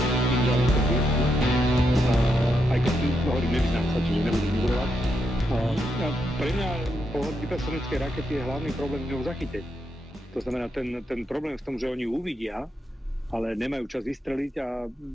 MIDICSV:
0, 0, Header, 1, 5, 480
1, 0, Start_track
1, 0, Key_signature, 2, "minor"
1, 0, Tempo, 725514
1, 1413, Time_signature, 4, 2, 24, 8
1, 4777, Tempo, 730816
1, 9766, End_track
2, 0, Start_track
2, 0, Title_t, "Tonewheel organ"
2, 0, Program_c, 0, 16
2, 0, Note_on_c, 0, 50, 68
2, 0, Note_on_c, 0, 54, 70
2, 0, Note_on_c, 0, 59, 79
2, 1389, Note_off_c, 0, 50, 0
2, 1390, Note_off_c, 0, 59, 0
2, 1391, Note_off_c, 0, 54, 0
2, 1423, Note_on_c, 0, 50, 68
2, 1424, Note_on_c, 0, 54, 66
2, 1424, Note_on_c, 0, 59, 73
2, 5233, Note_off_c, 0, 50, 0
2, 5233, Note_off_c, 0, 54, 0
2, 5233, Note_off_c, 0, 59, 0
2, 9766, End_track
3, 0, Start_track
3, 0, Title_t, "Distorted electric guitar"
3, 0, Program_c, 1, 30
3, 0, Note_on_c, 1, 47, 113
3, 447, Note_off_c, 1, 47, 0
3, 450, Note_on_c, 1, 38, 108
3, 924, Note_off_c, 1, 38, 0
3, 936, Note_on_c, 1, 47, 106
3, 1406, Note_off_c, 1, 47, 0
3, 1408, Note_on_c, 1, 35, 106
3, 1882, Note_off_c, 1, 35, 0
3, 1897, Note_on_c, 1, 40, 102
3, 2847, Note_off_c, 1, 40, 0
3, 2853, Note_on_c, 1, 42, 93
3, 3084, Note_off_c, 1, 42, 0
3, 3086, Note_on_c, 1, 35, 93
3, 3563, Note_off_c, 1, 35, 0
3, 3576, Note_on_c, 1, 45, 99
3, 3807, Note_off_c, 1, 45, 0
3, 3816, Note_on_c, 1, 47, 108
3, 4289, Note_off_c, 1, 47, 0
3, 4295, Note_on_c, 1, 35, 95
3, 4528, Note_off_c, 1, 35, 0
3, 4536, Note_on_c, 1, 45, 95
3, 5008, Note_off_c, 1, 45, 0
3, 5013, Note_on_c, 1, 47, 93
3, 5246, Note_off_c, 1, 47, 0
3, 5256, Note_on_c, 1, 35, 104
3, 5726, Note_off_c, 1, 35, 0
3, 5732, Note_on_c, 1, 40, 101
3, 6683, Note_off_c, 1, 40, 0
3, 6696, Note_on_c, 1, 42, 87
3, 6923, Note_off_c, 1, 42, 0
3, 6926, Note_on_c, 1, 35, 92
3, 7401, Note_off_c, 1, 35, 0
3, 7410, Note_on_c, 1, 45, 100
3, 7643, Note_off_c, 1, 45, 0
3, 7652, Note_on_c, 1, 47, 98
3, 8124, Note_off_c, 1, 47, 0
3, 8129, Note_on_c, 1, 38, 95
3, 8603, Note_off_c, 1, 38, 0
3, 8613, Note_on_c, 1, 47, 89
3, 9086, Note_off_c, 1, 47, 0
3, 9766, End_track
4, 0, Start_track
4, 0, Title_t, "Fingered electric bass"
4, 0, Program_c, 2, 33
4, 0, Note_on_c, 2, 35, 91
4, 430, Note_off_c, 2, 35, 0
4, 458, Note_on_c, 2, 26, 90
4, 908, Note_off_c, 2, 26, 0
4, 941, Note_on_c, 2, 35, 98
4, 1390, Note_off_c, 2, 35, 0
4, 1413, Note_on_c, 2, 23, 93
4, 1865, Note_off_c, 2, 23, 0
4, 1899, Note_on_c, 2, 28, 95
4, 2829, Note_off_c, 2, 28, 0
4, 2864, Note_on_c, 2, 30, 93
4, 3081, Note_off_c, 2, 30, 0
4, 3098, Note_on_c, 2, 23, 91
4, 3549, Note_off_c, 2, 23, 0
4, 3577, Note_on_c, 2, 33, 93
4, 3799, Note_off_c, 2, 33, 0
4, 3820, Note_on_c, 2, 35, 90
4, 4271, Note_off_c, 2, 35, 0
4, 4297, Note_on_c, 2, 23, 87
4, 4520, Note_off_c, 2, 23, 0
4, 4539, Note_on_c, 2, 33, 91
4, 4991, Note_off_c, 2, 33, 0
4, 5018, Note_on_c, 2, 35, 90
4, 5239, Note_off_c, 2, 35, 0
4, 5258, Note_on_c, 2, 23, 92
4, 5708, Note_off_c, 2, 23, 0
4, 5738, Note_on_c, 2, 28, 95
4, 6667, Note_off_c, 2, 28, 0
4, 6694, Note_on_c, 2, 30, 91
4, 6915, Note_off_c, 2, 30, 0
4, 6937, Note_on_c, 2, 23, 93
4, 7387, Note_off_c, 2, 23, 0
4, 7414, Note_on_c, 2, 33, 87
4, 7635, Note_off_c, 2, 33, 0
4, 7653, Note_on_c, 2, 35, 90
4, 8106, Note_off_c, 2, 35, 0
4, 8614, Note_on_c, 2, 35, 88
4, 9067, Note_off_c, 2, 35, 0
4, 9766, End_track
5, 0, Start_track
5, 0, Title_t, "Drums"
5, 453, Note_on_c, 9, 46, 69
5, 454, Note_on_c, 9, 36, 108
5, 519, Note_off_c, 9, 46, 0
5, 520, Note_off_c, 9, 36, 0
5, 934, Note_on_c, 9, 48, 69
5, 1000, Note_off_c, 9, 48, 0
5, 1175, Note_on_c, 9, 45, 99
5, 1242, Note_off_c, 9, 45, 0
5, 1301, Note_on_c, 9, 38, 99
5, 1367, Note_off_c, 9, 38, 0
5, 1413, Note_on_c, 9, 36, 109
5, 1415, Note_on_c, 9, 46, 57
5, 1480, Note_off_c, 9, 36, 0
5, 1481, Note_off_c, 9, 46, 0
5, 1895, Note_on_c, 9, 46, 54
5, 1902, Note_on_c, 9, 38, 109
5, 1961, Note_off_c, 9, 46, 0
5, 1968, Note_off_c, 9, 38, 0
5, 2374, Note_on_c, 9, 36, 104
5, 2378, Note_on_c, 9, 46, 53
5, 2440, Note_off_c, 9, 36, 0
5, 2444, Note_off_c, 9, 46, 0
5, 2859, Note_on_c, 9, 46, 49
5, 2866, Note_on_c, 9, 38, 111
5, 2925, Note_off_c, 9, 46, 0
5, 2932, Note_off_c, 9, 38, 0
5, 3094, Note_on_c, 9, 36, 104
5, 3160, Note_off_c, 9, 36, 0
5, 3334, Note_on_c, 9, 36, 114
5, 3334, Note_on_c, 9, 46, 53
5, 3400, Note_off_c, 9, 36, 0
5, 3401, Note_off_c, 9, 46, 0
5, 3574, Note_on_c, 9, 36, 101
5, 3641, Note_off_c, 9, 36, 0
5, 3815, Note_on_c, 9, 46, 53
5, 3821, Note_on_c, 9, 38, 115
5, 3881, Note_off_c, 9, 46, 0
5, 3888, Note_off_c, 9, 38, 0
5, 4295, Note_on_c, 9, 46, 57
5, 4296, Note_on_c, 9, 36, 103
5, 4361, Note_off_c, 9, 46, 0
5, 4363, Note_off_c, 9, 36, 0
5, 4538, Note_on_c, 9, 36, 99
5, 4604, Note_off_c, 9, 36, 0
5, 4775, Note_on_c, 9, 46, 56
5, 4782, Note_on_c, 9, 38, 114
5, 4841, Note_off_c, 9, 46, 0
5, 4847, Note_off_c, 9, 38, 0
5, 5016, Note_on_c, 9, 36, 99
5, 5082, Note_off_c, 9, 36, 0
5, 5256, Note_on_c, 9, 36, 109
5, 5257, Note_on_c, 9, 46, 60
5, 5322, Note_off_c, 9, 36, 0
5, 5323, Note_off_c, 9, 46, 0
5, 5735, Note_on_c, 9, 46, 57
5, 5742, Note_on_c, 9, 38, 105
5, 5801, Note_off_c, 9, 46, 0
5, 5807, Note_off_c, 9, 38, 0
5, 6213, Note_on_c, 9, 36, 106
5, 6213, Note_on_c, 9, 46, 54
5, 6279, Note_off_c, 9, 36, 0
5, 6279, Note_off_c, 9, 46, 0
5, 6692, Note_on_c, 9, 46, 51
5, 6699, Note_on_c, 9, 38, 109
5, 6758, Note_off_c, 9, 46, 0
5, 6764, Note_off_c, 9, 38, 0
5, 6933, Note_on_c, 9, 36, 98
5, 6998, Note_off_c, 9, 36, 0
5, 7172, Note_on_c, 9, 36, 105
5, 7173, Note_on_c, 9, 46, 54
5, 7238, Note_off_c, 9, 36, 0
5, 7238, Note_off_c, 9, 46, 0
5, 7412, Note_on_c, 9, 36, 103
5, 7478, Note_off_c, 9, 36, 0
5, 7655, Note_on_c, 9, 46, 50
5, 7662, Note_on_c, 9, 38, 112
5, 7721, Note_off_c, 9, 46, 0
5, 7727, Note_off_c, 9, 38, 0
5, 8133, Note_on_c, 9, 36, 107
5, 8134, Note_on_c, 9, 46, 56
5, 8198, Note_off_c, 9, 36, 0
5, 8200, Note_off_c, 9, 46, 0
5, 8623, Note_on_c, 9, 38, 59
5, 8689, Note_off_c, 9, 38, 0
5, 8855, Note_on_c, 9, 45, 78
5, 8921, Note_off_c, 9, 45, 0
5, 8975, Note_on_c, 9, 43, 78
5, 9041, Note_off_c, 9, 43, 0
5, 9766, End_track
0, 0, End_of_file